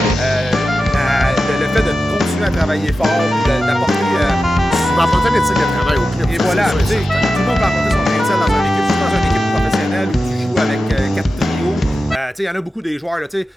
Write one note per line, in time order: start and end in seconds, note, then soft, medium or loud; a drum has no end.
0.00 0.10 A#2 medium
0.00 0.11 F3 medium
0.00 0.11 A#3 medium
0.04 snare medium
0.10 0.51 G1 medium
0.10 kick loud
0.10 crash loud
0.51 0.93 A1 medium
0.51 0.67 D5 medium
0.51 snare loud
0.51 open hi-hat medium
0.68 0.82 F5 medium
0.80 0.94 D5 medium
0.86 kick medium
0.86 snare soft
0.94 1.35 B1 medium
0.94 1.09 D5 medium
0.94 kick loud
0.94 open hi-hat soft
1.08 1.22 F5 medium
1.21 1.37 D5 medium
1.21 kick medium
1.36 1.77 C2 medium
1.36 2.18 D5 medium
1.36 snare loud
1.36 open hi-hat medium
1.72 snare soft
1.77 2.18 D2 medium
1.77 kick loud
1.77 open hi-hat medium
2.19 2.61 F2 medium
2.19 snare loud
2.19 open hi-hat medium
2.47 kick medium
2.54 kick medium
2.54 snare soft
2.61 2.87 G2 medium
2.61 kick medium
2.61 open hi-hat medium
2.88 muted fingered electric bass stroke soft
2.88 kick medium
3.03 3.44 A2 medium
3.03 3.18 G5 loud
3.03 snare loud
3.03 open hi-hat medium
3.19 3.34 D5 loud
3.32 3.49 A#4 loud
3.40 snare soft
3.45 3.86 B2 medium
3.45 3.60 D5 medium
3.45 kick loud
3.45 open hi-hat soft
3.61 3.79 F5 medium
3.77 3.89 A#4 medium
3.87 4.28 G2 medium
3.87 4.01 G4 medium
3.87 snare loud
3.87 open hi-hat medium
4.02 4.18 A#4 medium
4.17 4.32 D5 medium
4.22 kick medium
4.22 snare soft
4.29 4.70 F2 medium
4.29 4.43 G4 medium
4.29 kick loud
4.29 open hi-hat medium
4.43 4.57 F4 medium
4.57 4.73 G4 medium
4.57 kick medium
4.71 5.12 E2 medium
4.71 4.87 A#4 medium
4.71 snare medium
4.71 open hi-hat medium
4.85 6.07 B4 loud
5.07 snare soft
5.13 5.54 D2 medium
5.13 kick loud
5.13 open hi-hat medium
5.55 5.80 C2 medium
5.55 snare loud
5.55 open hi-hat medium
5.82 kick medium
5.89 kick medium
5.96 6.37 B1 medium
5.96 kick loud
5.96 open hi-hat medium
6.24 kick medium
6.38 6.79 A1 medium
6.38 snare loud
6.38 open hi-hat medium
6.66 snare medium
6.72 floor tom medium
6.79 7.21 G1 medium
6.79 kick loud
6.79 crash medium
7.10 7.35 E5 loud
7.22 7.62 B1 loud
7.22 snare loud
7.22 open hi-hat medium
7.36 7.52 D5 medium
7.50 7.95 E5 medium
7.56 kick loud
7.56 snare soft
7.63 8.04 D2 medium
7.63 kick medium
7.63 open hi-hat medium
7.91 8.22 D5 medium
7.91 kick medium
8.05 8.46 A2 medium
8.05 snare loud
8.05 open hi-hat medium
8.21 8.47 B4 medium
8.41 snare soft
8.47 8.88 G2 medium
8.47 8.63 A4 medium
8.47 kick loud
8.47 open hi-hat soft
8.61 9.83 G4 loud
8.88 9.30 F2 medium
8.88 snare loud
8.88 open hi-hat medium
9.16 kick medium
9.23 kick medium
9.23 snare soft
9.30 9.71 A2 medium
9.30 kick loud
9.30 open hi-hat medium
9.58 kick medium
9.72 10.13 G2 medium
9.72 snare loud
9.72 open hi-hat medium
10.14 10.55 B2 medium
10.14 kick loud
10.14 open hi-hat medium
10.56 10.97 A2 medium
10.56 snare loud
10.56 open hi-hat medium
10.91 kick medium
10.98 11.24 G2 medium
10.98 kick medium
10.98 open hi-hat medium
11.25 muted fingered electric bass stroke soft
11.25 kick medium
11.40 11.81 E2 medium
11.40 snare loud
11.40 open hi-hat medium
11.76 snare soft
11.82 12.15 D2 medium
11.82 kick loud
11.82 open hi-hat medium
12.11 12.15 E5 loud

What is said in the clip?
euh, la- le, le fait de continuer à travailler fort, puis d'apporter. Il va apporter une éthique de travail au club, et ça, voilà, sûr et certain. tout le monde peut apporter son grain de sel dans une équipe, surtout dans une équipe professionnelle où tu joues avec quatre trios. Il y en a beaucoup des joueurs, là, tu sais.